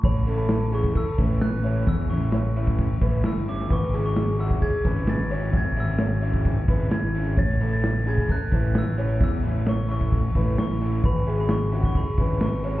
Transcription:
<<
  \new Staff \with { instrumentName = "Glockenspiel" } { \time 4/4 \key a \major \tempo 4 = 131 b''8. b''8. cis'''8 e'''4 fis'''4 | e'''8 cis'''4. r4 e'''8 d'''8 | cis'''8. cis'''8. e'''8 gis'''4 a'''4 | gis'''8 e'''4. r4 gis'''4 |
a'''8. a'''8. gis'''8 fis'''4 e'''4 | e'''4 cis'''8 cis'''4. cis'''4 | b''8. b''16 cis'''8. cis'''16 b''4 cis'''8. r16 | }
  \new Staff \with { instrumentName = "Clean electric guitar" } { \time 4/4 \key a \major cis''8 a'4 gis'8 a'8 b'4 cis''8 | e''4 cis''8 e''4 b'8 e'4 | b'8 gis'4 fis'8 gis'8 b'4 cis''8 | e''4 cis''8 e''4 b'8 e'4 |
cis''8 a'4 gis'8 a'8 b'4 cis''8 | e''4 cis''8 e''4 b'8 e'4 | b'8 gis'4 fis'8 gis'8 b'4 cis''8 | }
  \new Staff \with { instrumentName = "Overdriven electric guitar" } { \time 4/4 \key a \major r8 <e a cis' e'>8 r8 <e a cis' e'>8 r8 <e a cis' e'>8 r8 <e a cis' e'>8 | r8 <e a cis' e'>8 r8 <e a cis' e'>8 r8 <e a cis' e'>8 r8 <e a cis' e'>8 | r8 <cis gis cis' e'>8 r8 <cis gis cis' e'>8 r8 <cis gis cis' e'>8 r8 <cis gis cis' e'>8 | r8 <cis gis cis' e'>8 r8 <cis gis cis' e'>8 r8 <cis gis cis' e'>8 r8 <cis gis cis' e'>8 |
r8 <e a cis' e'>8 r8 <e a cis' e'>8 r8 <e a cis' e'>8 r8 <e a cis' e'>8 | r8 <e a cis' e'>8 r8 <e a cis' e'>8 r8 <e a cis' e'>8 r8 <e a cis' e'>8 | r8 <cis gis cis' e'>8 r8 <cis gis cis' e'>8 r8 <cis gis cis' e'>8 r8 <cis gis cis' e'>8 | }
  \new Staff \with { instrumentName = "Fingered electric bass" } { \clef bass \time 4/4 \key a \major a,,2 r8 a,,8. a,,8. | e,8 a,,2 a,,8 r16 g,,8. | gis,,2 r8 gis,,8. gis,,8. | gis,,8 gis,,2 gis,,8 r16 gis,,8. |
a,,2 r8 a,,8. a,,8. | e,8 a,,2 a,,8 r16 a,,8. | gis,,2 r8 gis,,8. gis,,8. | }
  \new DrumStaff \with { instrumentName = "Drums" } \drummode { \time 4/4 <cymc bd>16 sn16 cymc8 <cymc sn>8 cymc16 bd16 <cymc bd>8 <cymc bd>8 <cymc sn>16 sn16 cymc8 | <cymc bd>16 sn16 cymc8 <cymc sn>8 cymc16 bd16 <cymc bd>8 <cymc bd>8 <cymc sn>16 sn16 cymc8 | <cymc bd>16 sn16 cymc8 <cymc sn>8 cymc16 bd16 <cymc bd>8 <cymc bd>8 <cymc sn>16 sn16 cymc8 | <cymc bd>16 sn16 cymc8 <cymc sn>8 cymc16 bd16 <cymc bd>8 <cymc bd>8 <cymc sn>16 sn16 cymc8 |
<cymc bd>16 sn16 cymc8 <cymc sn>8 cymc16 bd16 <cymc bd>8 <cymc bd>8 <cymc sn>16 sn16 cymc8 | <cymc bd>16 sn16 cymc8 <cymc sn>8 cymc16 bd16 <cymc bd>8 <cymc bd>8 <cymc sn>16 sn16 cymc8 | <cymc bd>16 sn16 cymc8 <cymc sn>8 cymc16 bd16 <cymc bd>8 <cymc bd>8 <cymc sn>16 sn16 cymc8 | }
>>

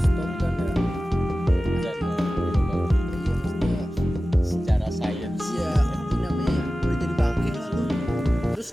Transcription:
<<
  \new Staff \with { instrumentName = "Alto saxophone" } { \time 4/4 \key f \dorian \tempo 4 = 84 f'4 g'4 bes'8. aes'8. g'8 | f'4 r2 r8 aes'8~ | aes'4 f'4 f'8 ees'8 d'4 | }
  \new Staff \with { instrumentName = "FM electric piano" } { \time 4/4 \key f \dorian <f aes ees' g'>8. <f aes ees' g'>8. <f aes ees' g'>8. <f aes ees' f'>16 r16 <f aes ees' g''>8 <f aes ees' g'>8. | <f aes ees' g'>8. <f aes ees' g'>8. <f aes ees' g'>8. <f aes ees' f'>16 r16 <f aes ees' g'>8 <f aes ees' g''>8. | <d bes c' aes'>8. <d bes c' aes'>8. <d bes c' aes'>8. <d bes c' g'>16 r16 <d bes c' aes'>8 <d bes c' aes'>8. | }
  \new Staff \with { instrumentName = "Fretless electric bass" } { \clef bass \time 4/4 \key f \dorian r8 f,,16 r16 bes,,16 r16 f,,16 r16 f,16 f,,16 r8. f,16 f,,16 f,16 | r8 f,,16 r16 bes,,16 r16 f,,16 r16 f,16 r16 f,,16 r4 r16 | r8 bes,,16 r16 d,16 r16 bes,,16 r16 bes,16 bes,,16 r8. bes,16 bes,,16 bes,16 | }
  \new DrumStaff \with { instrumentName = "Drums" } \drummode { \time 4/4 <cgho hh bd>16 <cgho hh>16 hh16 <cgho hh>16 <cgho hh sn>16 <cgho hh>16 hh16 <cgho hh>16 <cgho hh bd>16 <cgho hh>16 hh16 <cgho hh>16 <cgho hh sn>16 <cgho hh>16 <hh bd>16 <cgho hh>16 | <cgho hh bd>16 <cgho hh>16 hh16 <cgho hh>16 <cgho hh sn>16 <cgho hh>16 <hh sn>16 <cgho hh>16 <cgho hh bd>16 <cgho hh>16 <hh bd>16 <cgho hh>16 <cgho hh sn>16 <cgho hh>16 hh16 <cgho hh>16 | <cgho hh bd>16 <cgho hh>16 hh16 <cgho hh>16 <cgho hh sn>16 <cgho hh>16 hh16 <cgho hh>16 <cgho hh bd>16 <cgho hh>16 hh16 <cgho hh>16 <cgho hh sn>16 <cgho hh>16 <hh bd>16 <cgho hh>16 | }
>>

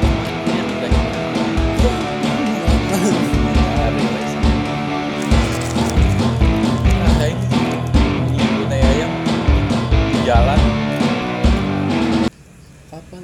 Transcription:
<<
  \new Staff \with { instrumentName = "Transistor combo organ" } { \time 4/4 \key e \mixolydian \tempo 4 = 137 <gis' b' e''>8 <gis' b' e''>8 <gis' b' e''>8 <gis' b' e''>8 <gis' b' e''>8 <gis' b' e''>8 <gis' b' e'' fis''>8 <gis' b' e'' gis''>8 | <fis' a' d''>8 <fis' a' d''>8 <fis' a' d''>8 <fis' a' d''>8 <fis' a' d''>8 <fis' a' d''>8 <fis' a' d''>8 <fis' a' d''>8 | <fis' a' d''>8 <fis' a' d''>8 <fis' a' d''>8 <fis' a' d''>8 <fis' a' d''>8 <fis' a' d''>8 <fis' a' d''>8 <fis' a' d''>8 | <e' gis' b'>8 <e' gis' b'>8 <e' gis' b'>8 <e' gis' b'>8 <e' gis' b'>8 <e' gis' b'>8 <e' gis' b'>8 <e' gis' b'>8 |
<e' gis' b'>8 <e' gis' b'>8 <e' gis' b'>8 <e' gis' b'>8 <e' gis' b'>8 <e' gis' b'>8 <e' gis' b'>8 <e' gis' b'>8 | <e' gis' b'>8 <e' gis' b'>8 <e' gis' b'>8 <e' gis' b'>8 <e' gis' b'>8 <e' gis' b'>8 <e' gis' b'>8 <e' gis' b'>8 | <d' a' d''>8 <d' a' d''>8 <fis' b' fis''>8 <fis' b' fis''>8 <g' d'' g''>8 <g' d'' g''>8 <gis' b' e'' gis''>8 <gis' b' e''>8 | }
  \new Staff \with { instrumentName = "Overdriven electric guitar" } { \clef bass \time 4/4 \key e \mixolydian <e gis b e'>8 <gis b e'>8 <e gis b e'>4 <e gis b e'>8 <gis b e'>8 <e gis b e'>8 <gis b e'>8 | <d a d' fis'>8 <a d' fis'>8 <d a d' fis'>4 <d a d' fis'>8 <a d' fis'>8 <d a d' fis'>8 <a d' fis'>8 | <d a d' fis'>8 <a d' fis'>8 <d a d' fis'>4 <d a d' fis'>8 <a d' fis'>8 <d a d' fis'>8 <a d' fis'>8 | <e, b, e>4. <g, d g>8 <e, b,>8 <a, e a>8 <e, b,>8 <g, d g>8 |
<e, b,>8 <e, b,>8 <e, b, e>8 <e, b,>8 <g, d g>8 <e, b,>8 <a, e a>8 <e, b,>8 | <e, b, e>4. <g, d g>8 <e, b,>8 <a, e a>8 <e, b,>8 <g, d g>8 | <d a d'>4 <b, fis b>4 <g, d g>4 <e, b, e>4 | }
  \new DrumStaff \with { instrumentName = "Drums" } \drummode { \time 4/4 <bd cymr sn>8 cymr8 <cymr sn>8 cymr8 <bd cymr sn>8 cymr8 <cymr sn>8 <bd cymr>8 | <cymc bd sn>8 cymr8 <cymr sn>8 cymr8 <bd cymr sn>8 cymr8 <cymr sn>8 <bd cymr>8 | <bd cymr sn>8 <bd cymr>8 <cymr sn>8 cymr8 <bd cymr sn>8 cymr8 r4 | <cymc bd sn>4 <cymc sn>8 bd8 <cymc sn>8 bd8 <cymc sn>8 bd8 |
<cymc bd sn>4 <cymc sn>4 <cymc bd sn>4 <cymc sn>4 | <cymc bd sn>4 <cymc sn>8 bd8 <cymc sn>8 bd8 <cymc sn>8 bd8 | <cymc bd sn>4 <cymc sn>4 <cymc bd sn>4 sn16 sn16 sn16 sn16 | }
>>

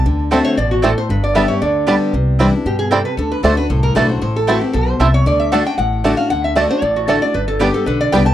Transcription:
<<
  \new Staff \with { instrumentName = "Resonator guitar played with a steel bar" } { \time 4/4 \key d \mixolydian \tempo 4 = 230 a''4 e''8 cis''8 d''8 fis'8 a'8 c''8 | b'8 d''8 e''8 cis''8 d''4.~ d''16 r16 | r2 g'8 aes'8 a'8 b'8 | a'8 b'8 c''8 b'8 a'8 bes'8 b'8 c''8 |
c''8 a'8 fis'8 g'8 a'8 c''8 e''8 cis''8 | d''8 e''8 fis''8 g''8 fis''4 r8 f''8 | fis''8 e''8 d''8 c''8 d''8 fis'8 a'8 d''8 | b'8 a'8 g'8 a'8 b'8 d''8 g''8 a''8 | }
  \new Staff \with { instrumentName = "Mandolin" } { \time 4/4 \key d \mixolydian r4 <c' fis' d'' a''>8 r4. <c' fis' d'' a''>8 r8 | r4 <b g' d'' a''>8 r4. <b g' d'' a''>8 r8 | r4 <c' e' d'' g''>8 r4. <c' e' d'' g''>8 r8 | r4 <a fis' d'' a''>8 r4. <a fis' d'' a''>8 r8 |
r4 <a e' c'' a''>8 r4. <a e' c'' a''>8 r8 | r4 <a fis' d'' a''>8 r4. <a fis' d'' a''>8 r8 | r4 <a fis' d'' a''>8 r4. <a fis' d'' a''>8 r8 | r4 <b g' d'' g''>8 r4. <b g' d'' g''>8 r8 | }
  \new Staff \with { instrumentName = "Five-string banjo" } { \time 4/4 \key d \mixolydian r4 <a c' d'>8 r4. <a c' d'>8 r8 | r4 <g b d'>8 r4. <g b d'>8 r8 | r4 <g c' d'>8 r4. <g c' d'>8 r8 | r4 <a d'>8 r4. <a d'>8 r8 |
r4 <a c' e'>8 r4. <a c' e'>8 r8 | r4 <a d'>8 r4. <a d'>8 r8 | r4 <a d'>8 r4. <a d'>8 r8 | r4 <g b d'>8 r4. <g b d'>8 r8 | }
  \new Staff \with { instrumentName = "Steel-string acoustic guitar" } { \time 4/4 \key d \mixolydian << { r4 <d a c' fis'>4 r2 | r4 <d g b g'>8 <b g'>8 r4 <d g b g'>4 | r4 <e g d' e'>8 <d' e'>8 r2 | r4 <d a d' fis'>8 <d' fis'>8 r4 <d a d' fis'>8 <d' fis'>8 |
r4 <e a c' e'>8 <c' e'>8 r2 | r4 <d a d' fis'>8 <d' fis'>8 r4 <d a d' fis'>8 <d' fis'>8 | r4 <d a d' fis'>8 <d' fis'>8 r4 <d a d' fis'>8 fis'8 | r4 <d g b g'>8 <b g'>8 r4 <d g b g'>8 <b g'>8 | } \\ { d2 b,4 a,4 | g,2 d2 | c2 b,4 c4 | d2 a,2 |
a,2 b,4 c4 | d2 a,2 | d2 a,2 | g,2 d2 | } >> }
  \new Staff \with { instrumentName = "Upright bass" } { \clef bass \time 4/4 \key d \mixolydian d,2 a,,2 | g,,2 d,2 | c,2 g,2 | d,4 d,4 c,4 b,,4 |
a,,2 b,,4 c,4 | d,2 a,,2 | d,2 a,,2 | g,,2 b,,4 c,4 | }
>>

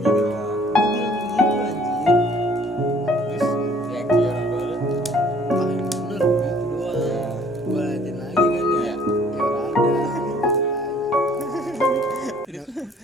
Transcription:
<<
  \new Staff \with { instrumentName = "Upright piano" } { \time 3/4 \key des \major \tempo 4 = 88 des''4 aes''4 ges''4 | f''4. ees''8 des''4 | ees''4. f''8 des''4 | c''4 bes'4. r8 |
<ees'' ees'''>4. <des'' des'''>8 <bes' bes''>4 | <aes' aes''>4 <des'' des'''>4 <c'' c'''>4 | }
  \new Staff \with { instrumentName = "Upright piano" } { \clef bass \time 3/4 \key des \major aes,4 aes4 <aes des'>4 | bes,,4 des4 <aes des'>4 | bes,,4 des4 <ges des'>4 | bes,,4 des4 <ges ees'>4 |
des,4 aes,4 <des aes f'>4~ | <des aes f'>2. | }
>>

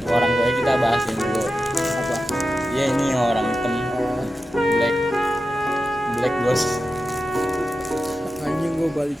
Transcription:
<<
  \new Staff \with { instrumentName = "Trumpet" } { \time 4/4 \key dis \phrygian \tempo 4 = 107 b'4 gis'8 gis'8 fis'8 gis'8 e'4 | dis'4 dis'8 fis'2 r8 | ais'4 gis'8 gis'4. fis'4 | fis'2. r4 | }
  \new Staff \with { instrumentName = "Grand piano" } { \time 4/4 \key dis \phrygian <b e' gis' b'>4 <b e' gis' b'>4 <b e' gis' cis''>4 <b e' gis' b'>4 | <cis' dis' fis' b'>4 <cis' dis' fis' b'>4 <cis' dis' fis' b'>4 <cis' dis' fis' b'>4 | <cis' fis' gis' ais'>4 <cis' fis' gis' ais'>4 <cis' fis' gis' cis''>4 <cis' fis' gis' cis''>8 <cis' dis' fis' ais'>8~ | <cis' dis' fis' ais'>4 <cis' dis' fis' ais'>4 <cis' dis' fis' ais'>4 <cis' dis' fis' cis''>4 | }
  \new Staff \with { instrumentName = "Grand piano" } { \clef bass \time 4/4 \key dis \phrygian <e, b,>1 | <b,, fis,>1 | <fis, cis>2.~ <fis, cis>8 <dis, ais,>8~ | <dis, ais,>2.~ <dis, ais,>8 r8 | }
>>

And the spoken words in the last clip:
ke orang tua kita bahas yang dulu. Apa? Dia ini orang hitam. Oh. Black. Black ghost. Anjing gue balik